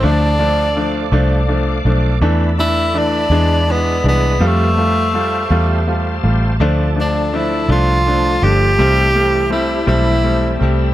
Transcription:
Already playing: A4
0.02 D2 F3 A3 D4 D5 F5 D6
0.39 F3 A3 D4
0.76 F3 A3 D4
1.12 C2 F3 A3 D4
1.48 F3 A3 D4
1.85 B1 F3 A3 D4
2.21 E2 E3 A3 D4 D5 E5 B5
2.58 E3 A3 D4 E4
2.94 E3 A3 D4
2.98 D4
3.30 E2 E3 G#3 D4 G#4 E5
3.67 E3 G#3 B3 D4
4.04 C2 E3 G#3 D4
4.08 B3
4.39 F2 G3 A3 F4 G4 C5 F5 A5
4.47 A3
4.77 G3 A3 F4
5.14 G3 A3 F4
5.50 E2 G3 A3 F4
5.87 G3 A3 F4
6.23 A1 G3 A3 F4
6.59 D2 D3 F3 A3 D4 F4 A4 D5
6.95 F3 A3 D4
7.01 D4
7.33 D3 F3 A3 D4 E4
7.69 C2 D3 F3 A3 D4 F4
8.06 F3 A3 D4
8.42 G1 F3 A3 D4 F4 G4
8.78 C2 C3 E3 G3 A3 C4 E4 G4 C5 E5
9.15 G3 A3 C4
9.50 G3 A3 C4 E4
9.54 E4 G4
9.87 B1 E3 G3 A3 C4 E4 G4
10.23 G3 A3 C4
10.59 C2 G3 A3 C4 E4 G4
10.63 G3 A3

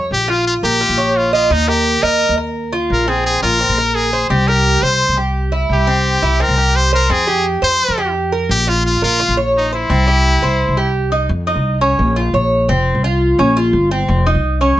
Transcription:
0.11 A#1 G4
0.28 F4
0.47 F4
0.63 A#1 G4 A#4
0.81 F4
0.89 A#1
0.98 C#5
1.17 F4
1.33 F4 D#5
1.50 D#2 D#4
1.68 G4 A#4
2.02 D#2 A#4 D#5
2.29 D#2
2.38 A#4
2.72 F4
2.90 A#1 A#4
3.08 C4 G#4
3.26 G#4
3.42 A#1 F4 A#4
3.60 C4
3.69 A#1
3.78 A#4
3.95 G#4
4.13 C5
4.30 C2 C4 G4
4.48 G4 A#4
4.82 C2 C5
5.08 C2
5.17 G4
5.52 E4
5.69 C2 G4
5.87 C4
6.22 C2 E4
6.40 C4 A#4
6.48 C2
6.57 G4
6.76 C5
6.93 A#4 C5
7.10 F2 C4 G#4
7.27 G4
7.62 F2 C5
7.88 F2
7.98 G4
8.32 A#4
8.49 A#1 G4
8.67 F4
8.86 F4
9.02 A#1 F4 A#4
9.20 F4
9.28 A#1
9.37 C#5
9.58 D#4
9.72 E4 C5
9.89 C2 C4
10.07 G4
10.42 C2 C5
10.68 C2
10.77 G4
11.12 D#4
11.29 F2
11.47 D#4
11.55 C2
11.81 C#4
11.99 A#1
12.16 F4
12.33 A#1 C#5
12.68 F1 C4
12.95 C2
13.04 F4
13.39 A#1 C#4
13.57 F4
13.73 G1
13.91 C4
14.08 F1
14.26 D#4
14.34 C2
14.61 C#4

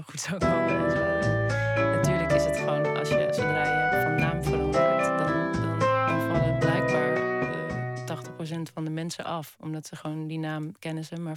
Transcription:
0.41 E2 B2 E3 G3 B3 E4 E5, high conga, maracas
0.68 D5, high conga, claves, maracas
0.95 E3 G3 B3 E4 G4, high conga, maracas
1.21 A1, maracas
1.49 C#4 C#5, muted nylon-string guitar stroke, high conga, maracas
1.76 G3 C#4 E4, high conga, claves, maracas
2.03 D2 E3 G3 C#4 E5, high conga, maracas
2.07 E4
2.30 C#4 E4 D5 E5, high conga, maracas
2.34 G3
2.57 D3 A3 D4 F#4 D5, high conga, claves, maracas
2.84 A4, high conga, maracas
3.11 D3 A3 D4 D5, high conga, claves, maracas
3.15 F#4
3.38 G1 B4 F#5, high conga, maracas
3.65 muted nylon-string guitar stroke, high conga, maracas
3.92 B1 G3 B3 D4 G4 D5, high conga, maracas
4.18 C2 G3 B3 D4 G4, high conga, claves, maracas
4.45 G3 B3 D4 G4, high conga, maracas
4.72 C3 E3 G3 C4 E4 E5, high conga, maracas
4.99 D5, high conga, claves, maracas
5.26 E3 G3 C4 E4, high conga, maracas
5.54 A1, maracas
5.80 C4 C5, muted nylon-string guitar stroke, high conga, maracas
6.08 A3 C4 E4, high conga, claves, maracas
6.33 B1 E3 A3 C4 E5, high conga, maracas
6.38 E4
6.61 A3 C4 E4 B4 D#5, high conga, maracas
6.88 B2 F#3 B3 D#4 F#4, high conga, claves, maracas
7.15 F#4, high conga, maracas
7.42 F#3 B3 D#4 F#4 B4, high conga, claves, maracas
7.69 B2 F#4, high conga, maracas
7.96 muted nylon-string guitar stroke, high conga, maracas
8.24 F#3 B3 D#4 F#4 B4, high conga, maracas
8.50 B2 F#3 B3 D#4 F#4, high conga, claves, maracas
8.77 F#3 B3 D#4 F#4, maracas

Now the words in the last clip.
goed zou komen en zo. En natuurlijk is het gewoon, als je zodra je van naam verandert, dan, dan, dan vallen blijkbaar uh, 80% van de mensen af. Omdat ze gewoon die naam kennen ze, maar